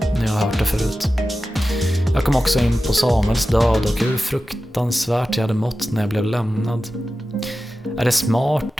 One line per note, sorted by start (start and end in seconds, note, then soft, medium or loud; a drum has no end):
0.00 0.11 F1 loud
0.00 4.08 G#3 medium
0.00 0.15 G#3 medium
0.00 4.08 A#3 medium
0.00 4.08 D#4 medium
0.00 0.15 D#4 medium
0.00 0.15 G4 medium
0.00 0.15 A#4 medium
0.00 0.34 D#5 medium
0.00 kick loud
0.00 closed hi-hat medium
0.00 maracas soft
0.16 snare soft
0.26 open hi-hat loud
0.26 maracas medium
0.41 0.76 G#3 loud
0.41 0.76 D#4 medium
0.41 0.76 G4 medium
0.41 0.76 A#4 loud
0.41 0.72 F5 loud
0.41 closed hi-hat soft
0.41 high conga medium
0.41 maracas soft
0.52 kick loud
0.52 snare loud
0.52 closed hi-hat medium
0.52 maracas soft
0.67 0.74 F1 loud
0.67 open hi-hat medium
0.67 maracas soft
0.78 0.87 F1 medium
0.78 0.92 G#3 medium
0.78 0.92 D#4 medium
0.78 0.92 G4 medium
0.78 0.92 A#4 medium
0.78 open hi-hat medium
0.78 low conga medium
0.78 maracas medium
0.92 closed hi-hat medium
0.92 maracas soft
1.04 kick loud
1.04 closed hi-hat medium
1.04 maracas soft
1.18 1.37 G#3 loud
1.18 1.37 D#4 medium
1.18 1.37 G4 medium
1.18 1.37 C5 loud
1.18 1.39 D#5 medium
1.18 finger snap medium
1.18 high conga medium
1.18 maracas soft
1.30 open hi-hat loud
1.30 maracas medium
1.44 finger snap medium
1.44 closed hi-hat medium
1.44 maracas soft
1.55 kick loud
1.55 snare loud
1.55 closed hi-hat medium
1.55 maracas medium
1.69 2.04 G#3 medium
1.69 2.04 D#4 medium
1.69 2.04 G4 medium
1.69 2.04 A#4 medium
1.69 closed hi-hat medium
1.69 maracas soft
1.81 2.13 F2 loud
1.81 open hi-hat medium
1.81 high conga medium
1.81 maracas medium
1.94 closed hi-hat medium
1.94 maracas soft
2.07 2.20 G#3 medium
2.07 2.20 D#4 medium
2.07 2.20 G4 medium
2.07 2.20 A#4 medium
2.07 kick loud
2.07 closed hi-hat medium
2.07 maracas medium
2.20 2.64 F1 medium
2.20 finger snap medium
2.20 maracas soft
2.32 finger snap medium
2.32 open hi-hat loud
2.32 maracas medium
2.46 2.81 G#3 loud
2.46 2.81 D#4 medium
2.46 2.81 G4 medium
2.46 2.88 A#4 medium
2.46 2.81 A#4 loud
2.46 closed hi-hat medium
2.46 high conga medium
2.46 maracas soft
2.58 kick loud
2.58 snare loud
2.58 closed hi-hat medium
2.58 maracas soft
2.71 2.79 F1 loud
2.71 open hi-hat medium
2.71 maracas soft
2.84 2.93 F1 loud
2.84 2.97 G#3 medium
2.84 2.97 D#4 medium
2.84 2.97 G4 medium
2.84 2.97 A#4 medium
2.84 open hi-hat loud
2.84 low conga medium
2.84 maracas medium
2.97 3.29 G#4 loud
2.97 closed hi-hat medium
2.97 maracas soft
3.09 3.41 F1 medium
3.09 kick loud
3.09 open hi-hat medium
3.09 maracas soft
3.23 3.42 G#3 loud
3.23 3.42 D#4 medium
3.23 3.42 G4 medium
3.23 3.42 C5 loud
3.23 finger snap medium
3.23 high conga medium
3.23 maracas soft
3.35 snare medium
3.35 open hi-hat loud
3.35 maracas medium
3.49 3.56 D#1 medium
3.49 kick medium
3.49 closed hi-hat medium
3.49 maracas soft
3.60 kick loud
3.60 snare medium
3.60 closed hi-hat medium
3.60 maracas soft
3.74 4.09 G#3 medium
3.74 4.09 D#4 medium
3.74 4.09 G#4 medium
3.74 4.06 G#4 medium
3.74 4.09 A#4 medium
3.74 snare medium
3.74 closed hi-hat medium
3.74 maracas soft
3.86 3.95 F1 loud
3.86 open hi-hat loud
3.86 high conga medium
3.86 low conga medium
3.86 maracas medium
4.00 snare medium
4.00 closed hi-hat medium
4.00 maracas soft
4.12 8.69 A#2 medium
4.12 8.69 G#3 medium
4.12 4.25 G#3 medium
4.12 4.25 C4 medium
4.12 4.25 C#4 medium
4.12 8.18 F4 medium
4.12 4.25 A#4 medium
4.12 8.69 C5 medium
4.12 closed hi-hat medium
4.38 closed hi-hat soft
4.51 4.86 G#3 medium
4.51 4.86 C4 medium
4.51 4.86 C#4 medium
4.51 4.86 A#4 loud
4.51 closed hi-hat soft
4.63 closed hi-hat medium
4.89 5.02 G#3 medium
4.89 5.02 C4 medium
4.89 5.02 C#4 medium
4.89 5.02 A#4 medium
4.89 closed hi-hat soft
5.03 closed hi-hat soft
5.14 closed hi-hat medium
5.28 5.47 G#3 medium
5.28 5.47 C4 medium
5.28 5.47 C#4 medium
5.28 5.47 C5 loud
5.54 closed hi-hat soft
5.66 closed hi-hat medium
5.79 6.14 G#3 medium
5.79 6.14 C4 medium
5.79 6.14 C#4 medium
5.79 6.14 A#4 medium
5.79 closed hi-hat medium
6.05 closed hi-hat medium
6.17 6.30 G#3 medium
6.17 6.30 C4 medium
6.17 6.30 C#4 medium
6.17 6.30 A#4 medium
6.17 closed hi-hat medium
6.43 closed hi-hat soft
6.56 6.91 G#3 medium
6.56 6.91 C4 medium
6.56 6.91 C#4 medium
6.56 6.91 A#4 loud
6.56 closed hi-hat soft
6.68 closed hi-hat medium
6.94 7.07 G#3 medium
6.94 7.07 C4 medium
6.94 7.07 C#4 medium
6.94 7.07 A#4 medium
6.94 closed hi-hat soft
7.08 closed hi-hat soft
7.20 closed hi-hat medium
7.33 7.53 G#3 medium
7.33 7.53 C4 medium
7.33 7.53 C#4 medium
7.33 7.53 C5 loud
7.45 closed hi-hat soft
7.59 closed hi-hat soft
7.71 closed hi-hat medium
7.85 8.19 G#3 medium
7.85 8.19 C4 medium
7.85 8.19 C#4 medium
7.85 8.19 A#4 medium
7.85 closed hi-hat medium
8.10 closed hi-hat soft
8.22 8.35 G#3 medium
8.22 8.35 C4 medium
8.22 8.35 C#4 medium
8.22 8.69 D#4 medium
8.22 8.35 A#4 medium
8.22 closed hi-hat medium
8.48 closed hi-hat soft
8.61 8.69 G#3 medium
8.61 8.69 C4 medium
8.61 8.69 C#4 medium
8.61 8.69 A#4 loud
8.61 closed hi-hat soft